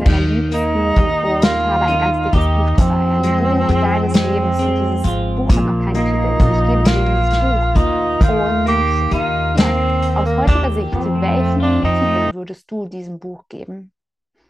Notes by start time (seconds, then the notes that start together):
Already playing: A#2 F3 A#3 F4
0.06 D#2 D#3 A#3, kick, crash
0.51 A#3 D#4, closed hi-hat
0.96 D#2 D#4 G4, kick, closed hi-hat
1.42 A#3 F4, snare, closed hi-hat
1.88 D#4, closed hi-hat
2.33 D#2 A#3 D#4 G4, kick, closed hi-hat
2.78 F2 F3 C4, kick, closed hi-hat
3.23 G#3, closed hi-hat
3.69 F2 C4 G#4, closed hi-hat
4.14 G#3 C4, snare, closed hi-hat
4.59 C4, closed hi-hat
5.04 G#1 G#3 F4, closed hi-hat
5.50 A#1 A#2 F3, kick, closed hi-hat
5.94 A#3 D#4, closed hi-hat
6.40 A#1 F4, kick, closed hi-hat
6.85 A#3 F4, snare, closed hi-hat
7.31 snare, closed hi-hat
7.75 D2 A#3 D#4 F4, kick, closed hi-hat
8.20 D#2 D#3 F4, kick, closed hi-hat
8.66 A#3 G4, closed hi-hat
9.11 D#2 D#4 F4 G4, closed hi-hat
9.56 A#3 C4, snare, closed hi-hat
10.02 closed hi-hat
10.26 A#3
10.47 D#2 A#3 D4 G4, kick, closed hi-hat
10.92 F2 F3 C4
11.15 A3 C4
11.37 A3 F4
11.60 A3 D4 F4
11.82 F2 C4 D#4
12.06 A3
12.28 F3